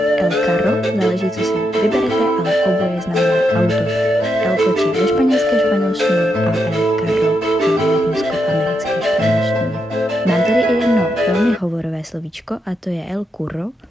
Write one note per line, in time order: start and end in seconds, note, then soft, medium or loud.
0.00 0.61 D3 medium
0.00 0.63 A3 soft
0.00 0.63 D4 soft
0.00 0.63 F4 soft
0.00 0.12 A4 soft
0.00 0.28 A4 medium
0.00 0.12 D5 medium
0.00 0.30 D5 medium
0.00 0.10 F5 medium
0.12 0.30 D5 soft
0.12 0.29 F5 soft
0.29 0.79 A4 medium
0.29 0.47 A4 medium
0.29 0.79 C5 medium
0.29 0.48 D5 medium
0.29 0.47 F5 medium
0.48 0.66 A4 soft
0.48 0.66 D5 medium
0.48 0.65 F5 medium
0.66 2.04 A2 medium
0.66 0.84 E4 medium
0.66 0.83 A4 medium
0.66 0.83 C5 medium
0.66 0.83 E5 medium
0.66 0.83 A5 medium
0.82 1.02 E4 soft
0.82 0.88 G4 medium
0.82 1.01 A4 soft
0.82 0.89 C5 medium
0.82 1.01 A5 soft
1.00 1.08 E4 medium
1.00 1.19 E4 medium
1.00 1.09 A4 medium
1.00 1.19 A4 medium
1.00 1.19 E5 medium
1.00 1.19 A5 medium
1.20 1.36 E4 soft
1.20 1.37 A4 soft
1.20 1.37 A5 soft
1.36 2.05 A3 soft
1.36 2.05 C4 soft
1.36 1.69 E4 medium
1.36 2.05 E4 soft
1.36 1.55 E4 soft
1.36 1.70 A4 medium
1.36 1.55 A4 medium
1.36 1.54 E5 medium
1.36 1.54 A5 medium
1.55 1.72 E4 soft
1.55 1.73 A4 soft
1.55 1.72 A5 soft
1.72 1.88 E4 medium
1.72 1.90 E4 medium
1.72 1.89 A4 medium
1.72 1.90 A4 medium
1.72 1.90 C5 medium
1.72 1.90 E5 medium
1.72 1.90 A5 medium
1.89 2.06 D4 medium
1.89 2.08 E4 soft
1.89 2.07 G4 medium
1.89 2.08 A4 medium
1.89 2.08 C5 soft
1.89 2.08 E5 medium
1.89 2.08 A5 medium
2.07 3.46 C3 medium
2.07 2.40 E4 medium
2.07 2.26 E4 medium
2.07 2.26 G4 medium
2.07 2.41 A4 medium
2.07 2.26 C5 medium
2.07 2.26 E5 medium
2.07 2.26 G5 medium
2.27 2.43 E4 soft
2.27 2.44 C5 soft
2.27 2.44 G5 soft
2.42 2.61 E4 medium
2.42 2.83 A4 medium
2.42 2.61 C5 medium
2.42 2.85 D5 medium
2.42 2.61 E5 medium
2.42 2.60 G5 medium
2.61 2.79 E4 soft
2.61 2.79 C5 soft
2.61 2.79 G5 medium
2.78 3.47 G3 soft
2.78 3.47 C4 soft
2.78 3.48 E4 soft
2.78 2.97 E4 medium
2.78 2.97 C5 medium
2.78 2.97 E5 medium
2.78 2.96 G5 medium
2.98 3.14 E4 soft
2.98 3.14 C5 soft
2.98 3.14 G5 medium
3.13 3.31 E4 medium
3.13 3.31 G4 medium
3.13 3.63 A4 medium
3.13 3.31 C5 medium
3.13 3.65 C5 loud
3.13 3.32 E5 medium
3.13 3.31 G5 medium
3.32 3.48 E4 medium
3.32 3.48 G4 medium
3.32 3.47 C5 medium
3.32 3.47 E5 medium
3.32 3.49 G5 medium
3.48 4.89 A2 medium
3.48 3.67 E4 medium
3.48 3.67 A4 medium
3.48 3.67 C5 medium
3.48 3.67 E5 medium
3.48 3.66 A5 medium
3.68 3.84 E4 soft
3.68 3.84 A4 medium
3.68 3.84 A4 soft
3.68 3.85 D5 medium
3.68 3.85 A5 soft
3.85 4.03 E4 medium
3.85 4.03 A4 medium
3.85 4.23 A4 medium
3.85 4.25 D5 medium
3.85 4.03 E5 medium
3.85 4.02 A5 medium
4.03 4.20 E4 soft
4.03 4.20 A4 soft
4.03 4.20 A5 soft
4.20 4.90 A3 soft
4.20 4.90 C4 soft
4.20 4.39 E4 medium
4.20 4.91 E4 soft
4.20 4.39 A4 medium
4.20 4.59 C5 medium
4.20 4.38 E5 medium
4.20 4.60 E5 loud
4.20 4.38 A5 medium
4.39 4.56 E4 soft
4.39 4.56 A4 soft
4.39 4.57 A5 medium
4.57 4.77 E4 medium
4.57 4.75 E4 medium
4.57 4.74 A4 medium
4.57 4.78 A4 medium
4.57 4.74 C5 medium
4.57 4.74 E5 medium
4.57 4.74 A5 medium
4.75 4.92 D4 medium
4.75 4.92 E4 soft
4.75 4.93 G4 medium
4.75 4.91 A4 medium
4.75 4.93 C5 soft
4.75 4.93 E5 medium
4.75 4.93 A5 medium
4.92 6.31 D3 medium
4.92 5.26 F4 medium
4.92 5.10 A4 medium
4.92 5.26 A4 medium
4.92 5.10 D5 medium
4.92 5.09 F5 medium
5.10 5.27 D5 soft
5.10 5.28 F5 soft
5.27 5.45 A4 soft
5.27 5.96 A4 medium
5.27 5.46 D5 medium
5.27 5.75 D5 loud
5.27 5.45 F5 medium
5.46 5.63 D5 soft
5.46 5.64 F5 soft
5.63 6.32 A3 soft
5.63 6.32 D4 soft
5.63 6.33 F4 soft
5.63 5.81 A4 medium
5.63 5.81 D5 medium
5.63 5.80 F5 medium
5.81 5.98 D5 soft
5.81 5.98 F5 medium
5.99 6.17 A4 medium
5.99 6.49 A4 medium
5.99 6.49 C5 medium
5.99 6.16 D5 medium
5.99 6.16 F5 medium
6.17 6.34 A4 soft
6.17 6.35 D5 medium
6.17 6.34 F5 medium
6.34 7.73 A2 medium
6.34 6.53 E4 medium
6.34 6.52 A4 medium
6.34 6.53 C5 medium
6.34 6.53 E5 medium
6.34 6.51 A5 medium
6.53 6.71 E4 soft
6.53 6.69 G4 medium
6.53 6.71 A4 soft
6.53 6.70 C5 medium
6.53 6.70 A5 soft
6.71 7.04 E4 medium
6.71 6.89 E4 medium
6.71 7.04 A4 medium
6.71 6.89 A4 medium
6.71 6.89 E5 soft
6.71 6.87 A5 medium
6.89 7.06 E4 soft
6.89 7.06 A4 soft
6.89 7.06 A5 soft
7.06 7.75 A3 soft
7.06 7.75 C4 soft
7.06 7.39 E4 medium
7.06 7.75 E4 soft
7.06 7.23 E4 soft
7.06 7.40 A4 medium
7.06 7.23 A4 medium
7.06 7.24 E5 medium
7.06 7.22 A5 medium
7.23 7.40 E4 soft
7.23 7.40 A4 soft
7.23 7.41 A5 medium
7.41 7.58 E4 medium
7.41 7.61 E4 medium
7.41 7.62 A4 medium
7.41 7.58 A4 medium
7.41 7.59 C5 medium
7.41 7.59 E5 medium
7.41 7.58 A5 medium
7.59 7.79 D4 medium
7.59 7.76 E4 medium
7.59 7.80 G4 medium
7.59 7.77 A4 medium
7.59 7.76 C5 medium
7.59 7.75 E5 medium
7.59 7.77 A5 medium
7.76 9.17 C3 medium
7.76 7.94 E4 medium
7.76 8.13 E4 medium
7.76 7.95 G4 medium
7.76 8.13 A4 medium
7.76 7.94 C5 medium
7.76 7.95 E5 medium
7.76 7.93 G5 medium
7.95 8.10 E4 soft
7.95 8.11 C5 soft
7.95 8.12 G5 soft
8.11 8.25 D4 medium
8.11 8.30 E4 medium
8.11 8.25 G4 medium
8.11 8.29 C5 medium
8.11 8.30 E5 medium
8.11 8.29 G5 medium
8.23 8.33 C5 medium
8.23 8.33 E5 medium
8.30 8.47 E4 soft
8.30 8.85 A4 medium
8.30 8.48 C5 soft
8.30 8.85 D5 medium
8.30 8.48 G5 soft
8.47 9.18 G3 soft
8.47 9.18 C4 soft
8.47 8.66 E4 medium
8.47 9.18 E4 soft
8.47 8.66 C5 medium
8.47 8.66 E5 medium
8.47 8.65 G5 medium
8.66 8.84 E4 soft
8.66 8.84 C5 soft
8.66 8.84 G5 soft
8.84 9.01 E4 medium
8.84 9.01 G4 medium
8.84 9.02 G4 medium
8.84 9.01 C5 medium
8.84 9.00 C5 medium
8.84 9.01 E5 medium
8.84 9.00 G5 medium
9.01 9.18 E4 medium
9.01 9.19 G4 soft
9.01 9.20 A4 medium
9.01 9.18 C5 medium
9.01 9.19 D5 medium
9.01 9.18 E5 soft
9.01 9.19 G5 medium
9.19 10.59 A2 medium
9.19 9.37 E4 medium
9.19 9.37 A4 medium
9.19 9.36 C5 medium
9.19 9.67 C5 medium
9.19 9.37 E5 medium
9.19 9.63 E5 medium
9.19 9.36 A5 medium
9.37 9.54 E4 soft
9.37 9.54 C5 soft
9.37 9.54 A5 soft
9.55 9.73 E4 medium
9.55 9.73 C5 medium
9.55 9.73 E5 medium
9.55 9.72 A5 medium
9.73 9.90 E4 soft
9.73 9.90 C5 soft
9.73 9.90 A5 soft
9.90 10.60 A3 soft
9.90 10.61 C4 soft
9.90 10.08 E4 medium
9.90 10.61 E4 soft
9.90 10.10 A4 medium
9.90 10.08 C5 medium
9.90 10.10 C5 medium
9.90 10.08 E5 soft
9.90 10.08 A5 medium
10.09 10.26 E4 soft
10.09 10.27 A4 medium
10.09 10.26 C5 medium
10.09 10.27 D5 medium
10.09 10.27 A5 medium
10.26 10.45 E4 medium
10.26 10.45 A4 medium
10.26 10.77 B4 medium
10.26 10.44 C5 medium
10.26 10.45 E5 medium
10.26 10.77 E5 medium
10.26 10.44 A5 medium
10.45 10.62 E4 medium
10.45 10.62 A4 medium
10.45 10.62 C5 medium
10.45 10.61 E5 medium
10.45 10.63 A5 medium
10.63 11.58 E2 medium
10.63 10.80 E4 medium
10.63 10.80 G#4 medium
10.63 10.79 B4 medium
10.63 10.81 E5 medium
10.63 10.78 G#5 medium
10.80 10.96 E4 soft
10.80 10.97 B4 soft
10.80 11.14 B4 medium
10.80 11.14 E5 medium
10.80 10.98 G#5 soft
10.97 11.33 B2 soft
10.97 11.16 E4 medium
10.97 11.15 B4 medium
10.97 11.16 E5 medium
10.97 11.15 G#5 medium
11.16 11.32 E4 medium
11.16 11.35 G#4 medium
11.16 11.36 G#4 medium
11.16 11.33 B4 medium
11.16 11.35 D5 medium
11.16 11.32 E5 medium
11.16 11.34 G#5 medium
11.33 11.58 G#3 soft
11.33 11.52 E4 medium
11.33 11.58 G#4 medium
11.33 11.58 B4 medium
11.33 11.51 B4 medium
11.33 11.51 E5 medium
11.33 11.51 G#5 medium
11.52 11.58 E4 soft
11.52 11.58 B4 soft
11.52 11.58 G#5 medium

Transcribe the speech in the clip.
el carro, záleží, co si vyberete, ale oboje znamená auto. El coche ve španělské španělštině a el carro v latinskoamerické španělštině. Mám tady i jedno velmi hovorové slovíčko a to je el curro,